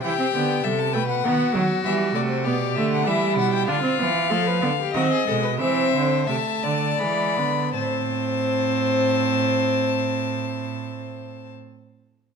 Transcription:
X:1
M:3/4
L:1/16
Q:1/4=90
K:Am
V:1 name="Violin"
g4 e a g ^f4- f | e2 d c d2 e ^f e2 f g | f8 ^d4 | e4 a4 b4 |
a12- | a12 |]
V:2 name="Violin"
G4 A2 B2 ^F4- | ^F4 G4 E4 | F4 A B A G ^F ^G A B | c4 e2 d6 |
c12- | c12 |]
V:3 name="Viola"
E C B,2 G,2 A,2 B,2 ^F,2 | G,2 A,2 B,2 A,2 G,4 | D C B,2 A,2 B,2 ^B,2 ^G,2 | C4 A,4 ^G,2 B,2 |
C12- | C12 |]
V:4 name="Cello" clef=bass
E,2 D,2 C,2 B,,2 ^D,2 D,2 | E,2 C,2 B,,2 D,2 E,2 B,,2 | D,2 E,2 F,2 D,2 ^D,2 B,,2 | E,2 D,2 C,2 D,2 E,2 D,2 |
A,,12- | A,,12 |]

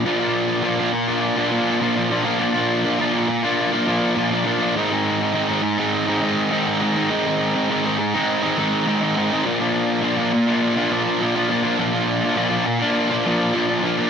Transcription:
X:1
M:4/4
L:1/16
Q:1/4=102
K:Bbmix
V:1 name="Distorted electric guitar"
[B,,F,B,DF] [B,DF]3 [B,,F,B,DF] [B,DF]2 [B,DF]2 [B,DF] [F,B,DF]2 [B,,F,B,DF] [B,DF] [F,B,DF] [B,DF] | [B,,F,B,DF] [B,DF]3 [B,,F,B,DF] [B,DF]2 [B,DF]2 [B,DF] [F,B,DF]2 [B,,F,B,DF] [B,DF] [F,B,DF] [B,DF] | [A,,E,A,CE] [A,CE]3 [A,,E,A,CE] [A,CE]2 [A,CE]2 [A,CE] [E,A,CE]2 [A,,E,A,CE] [A,CE] [E,A,CE] [A,CE] | [A,,E,A,CE] [A,CE]3 [A,,E,A,CE] [A,CE]2 [A,CE]2 [A,CE] [E,A,CE]2 [A,,E,A,CE] [A,CE] [E,A,CE] [A,CE] |
[B,,F,B,DF] [B,DF]3 [B,,F,B,DF] [B,DF]2 [B,DF]2 [B,DF] [F,B,DF]2 [B,,F,B,DF] [B,DF] [F,B,DF] [B,DF] | [B,,F,B,DF] [B,DF]3 [B,,F,B,DF] [B,DF]2 [B,DF]2 [B,DF] [F,B,DF]2 [B,,F,B,DF] [B,DF] [F,B,DF] [B,DF] |]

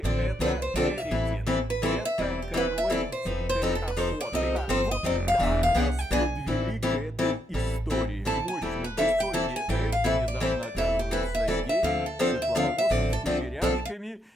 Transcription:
X:1
M:3/4
L:1/16
Q:"Swing" 1/4=168
K:Am
V:1 name="Steel-string acoustic guitar"
d4 B2 c2 d2 e2- | e2 z4 B2 c2 e2 | d2 G2 B2 e2 d2 c2 | B2 c2 (3B2 A2 B2 c2 d2 |
_e2 G2 c2 e2 d2 f2 | e2 f2 ^f2 g2 ^g4 | z12 | z8 a2 ^g2 |
g2 B2 e2 g2 a2 ^g2 | g2 f2 e2 d2 c2 d2 | e2 G2 B2 e2 d2 e2 | f2 A2 c2 e2 f2 e2 |
d2 A2 z4 a2 f2 |]
V:2 name="Steel-string acoustic guitar"
[D,F,CDA]2 z2 [D,F,CDA] z3 [D,F,CDA] z3 | [E,G,CEA]2 z2 [E,G,CEA] z3 [E,G,CEA] z3 | [E,G,CEA]2 z2 [E,G,CEA] z3 [E,G,CEA] z3 | [F,C_EA]2 z2 [F,CEA] z3 [F,CEA] z3 |
[F,C_EA]2 z2 [F,CEA] z3 [F,CEA] z3 | [E,B,D^G]2 z2 [E,B,DG] z3 [E,B,DG] z3 | [E,G,CEA]2 z2 [E,G,CEA] z3 [E,G,CEA] z3 | [E,G,CEA]2 z2 [E,G,CEA] z3 [E,G,CEA] z3 |
[E,G,CEA]2 z2 [E,G,CEA] z3 [E,G,CEA] z3 | [E,G,CEA]2 z2 [E,G,CEA] z3 [E,G,CEA] z3 | [E,G,CEA]2 z2 [E,G,CEA] z3 [E,G,CEA] z3 | [D,F,CDA]2 z2 [D,F,CDA] z3 [D,F,CDA] z3 |
[D,F,CDA]2 z2 [D,F,CDA] z3 [D,F,CDA] z3 |]
V:3 name="Upright bass" clef=bass
A,,,4 C,,4 B,,,4 | A,,,12 | E,,,12 | F,,,12 |
C,,4 G,,,4 F,,,4 | E,,,4 C,,4 B,,,4 | A,,,12 | A,,,12 |
E,,,12 | A,,,12 | E,,,12 | D,,12 |
A,,,4 C,,4 B,,,4 |]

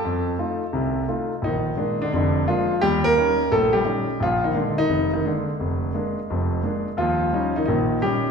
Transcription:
X:1
M:4/4
L:1/8
Q:"Swing" 1/4=173
K:Bb
V:1 name="Grand piano"
[Aa]6 z2 | [E,E]3 [D,D] [D,D]2 [F,F]2 | [G,G] [B,B]3 [A,A] [G,G]3 | [F,F] [E,E] D, [E,E]2 [E,E] D,2- |
D,2 z6 | [F,F]3 [E,E] [E,E]2 G2 |]
V:2 name="Grand piano" clef=bass
F,,2 [A,EF] z [C,,C,]2 [A,EF] z | B,,,2 [_A,B,D] z [F,,,F,,]2 [A,B,D] z | E,,2 [G,_DE] z B,,,2 [G,DE] z | B,,,2 [_A,B,D] z F,,,2 [A,B,D] z |
F,,,2 [_A,B,D] z [F,,,F,,]2 [A,B,D] z | E,,2 [G,_DE] z [B,,,B,,]2 [G,DE] z |]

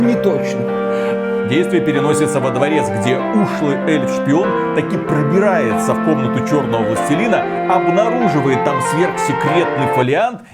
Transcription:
X:1
M:4/4
L:1/16
Q:1/4=96
K:F
V:1 name="Recorder"
B12- B3 e | g a g f e f e d c3 z B3 G | A8- A c B c d e f g | f3 e f g a c' b g a b c' b a2 |]
V:2 name="Viola"
B,12- B,3 E | G A G F E F E D C4 B,3 G, | A,8- A, C B, C D E F G | F3 E F G A c B G A B c B A2 |]
V:3 name="Lute"
z4 [DG]4 z4 [DG]4 | z4 [CE]4 z4 [CE]4 | z4 [A,CF]4 z4 [A,CF]4 | z4 [A,CF]4 z4 [A,CF]4 |]
V:4 name="Lute" clef=bass
G,16 | G,12 E,4 | F,16- | F,12 D,4 |]
V:5 name="Cello" clef=bass
G,16 | G,12 E,4 | F,16- | F,12 D,4 |]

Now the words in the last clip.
не точно. Действие переносится во дворец, где ушлый эльф-шпион таки пробирается в комнату черного властелина, обнаруживает там сверхсекретный фолиант